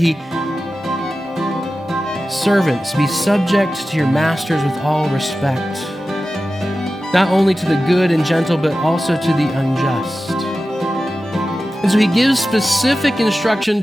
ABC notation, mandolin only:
X:1
M:4/4
L:1/8
Q:"Swing" 1/4=229
K:Clyd
V:1 name="Mandolin"
z2 [CEcg] z3 [CEcg] z | z2 [CEcg] z3 [CEcg] z | z2 [CEcg] z3 [CEcg] z | z2 [CEcg] z3 [CEcg] z |
z2 [B,Gdg] z3 [B,Gdg] z | z2 [B,Gdg] z3 [B,Gdg] z | z2 [B,Gdg] z3 [B,Gdg] z | z2 [B,Gdg] z3 [B,Gdg] z |
z2 [CEcg] z3 [CEcg] z | z2 [CEcg] z3 [CEcg] z | z2 [CEcg] z3 [CEcg] z | z2 [CEcg] z3 [CEcg] z |
z2 [B,Gdg] z3 [B,Gdg] z |]